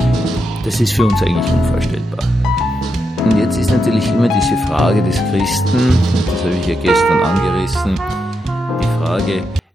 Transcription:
Already playing: grand piano C#3 F#3 B3 E4 G#5
0.00 upright bass B1, hi-hat pedal
0.12 upright bass A1, snare
0.24 upright bass F#1, snare
0.36 upright bass A1, kick, snare, crash
0.61 kick
0.73 upright bass G#1, hi-hat pedal, ride
0.97 grand piano C#6, kick
1.10 upright bass F#1, grand piano A5, ride
1.34 grand piano C#3 F#3 B3 E4, muted upright bass stroke
1.47 upright bass E1, hi-hat pedal, ride
1.84 upright bass A1, ride
2.20 upright bass B1, hi-hat pedal, ride
2.45 grand piano B5
2.57 upright bass C#2, grand piano A5, ride
2.81 snare
2.94 upright bass E2, hi-hat pedal, ride
3.17 grand piano C#3 F#3 B3 E4, ride
3.31 upright bass F#2, ride
3.55 kick
3.67 upright bass G#2, grand piano C#3 F#3 B3 E4, hi-hat pedal, ride
4.04 upright bass A2, grand piano E5, ride
4.30 grand piano G#5
4.41 upright bass C#3, hi-hat pedal, ride
4.66 ride
4.77 upright bass A#2, grand piano D3 G3 C4 F4, ride
5.14 upright bass G#2, grand piano G5, hi-hat pedal, ride
5.39 grand piano A#5, muted upright bass stroke, kick, ride
5.51 upright bass G2
5.65 snare
5.76 muted upright bass stroke, snare
5.88 upright bass F2, snare, hi-hat pedal
6.02 snare
6.14 snare
6.26 upright bass D#2, grand piano G#3 C#4 F#4 C5 D#5, kick, crash
6.50 muted upright bass stroke, snare
6.63 upright bass C#2, hi-hat pedal, ride
6.86 grand piano F3 A#3 D#4 G#4 A#4, trumpet A#4, ride
6.99 upright bass F2, ride
7.23 trumpet G#4, snare
7.35 upright bass C2, hi-hat pedal, ride
7.71 upright bass D#2, trumpet F4, ride
7.96 trumpet F#4, kick, ride
8.08 upright bass G#2, hi-hat pedal
8.33 ride
8.45 upright bass C3, trumpet F4, ride
8.68 grand piano F3 A#3 D#4 G#4 C5
8.81 upright bass A#2, hi-hat pedal, ride
9.06 ride
9.18 upright bass G#2, grand piano F#3 C4 F4 A#4 C#5, snare, ride
9.43 kick
9.54 upright bass F2, hi-hat pedal, ride

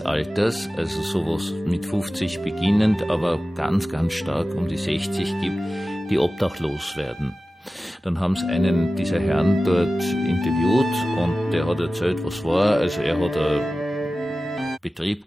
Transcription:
0.02 cello G2, marimba C4, violin C5
0.16 violin D5
0.24 marimba G4
0.29 violin E5
0.43 marimba C4, violin F5
0.56 violin G5
0.69 violin A5
0.85 marimba G4, violin A5
1.27 marimba D4
1.48 marimba A4
1.70 marimba D4
1.89 violin D5
2.09 cello F2, marimba C4, violin C5
2.23 violin D5
2.32 marimba G4
2.37 violin E5
2.50 marimba C4, violin F5
2.65 violin A5
2.80 violin G5
2.93 marimba G4, violin A5
3.36 marimba C4
3.57 marimba G4
3.78 marimba C4
3.99 violin B4
4.18 cello G2, marimba C4, violin A4
4.33 violin B4
4.39 marimba G4
4.47 violin C5
4.60 marimba C4, violin D5
4.73 violin C5
4.86 violin D5
5.01 marimba G4, violin F5
5.17 violin G5
5.30 violin A5
5.43 marimba D4, violin G5
5.58 violin F5
5.64 marimba A4
5.72 violin G5
5.86 marimba D4, violin A5
6.08 violin G5
8.34 cello G2, marimba B3, violin F5
8.55 marimba G4, violin D5
8.75 violin E5
8.96 marimba D4, violin D5
9.18 marimba G4
9.37 marimba B3, violin E5
9.58 violin F5
9.79 marimba G4
9.99 marimba B3, violin G5
10.41 cello A2, marimba B3, violin A5
10.63 marimba A4
11.05 marimba E4
11.25 marimba A4
11.46 marimba C#4
11.87 marimba A4
12.08 marimba C#4
12.49 cello D3, marimba D4, violin F5
12.70 marimba A4, violin D5
12.92 violin E5
13.11 marimba D4, violin D5
13.32 marimba A4, violin E5
13.54 marimba D4
13.75 violin D5
13.95 marimba A4
14.16 marimba C4, violin E5
14.57 cello C3, marimba C4, violin G5

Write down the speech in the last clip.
Alters, also sowas mit 50 beginnend, aber ganz, ganz stark um die 60 gibt, die obdachlos werden. Dann haben sie einen dieser Herren dort interviewt und der hat erzählt, was war. Also er hat einen Betrieb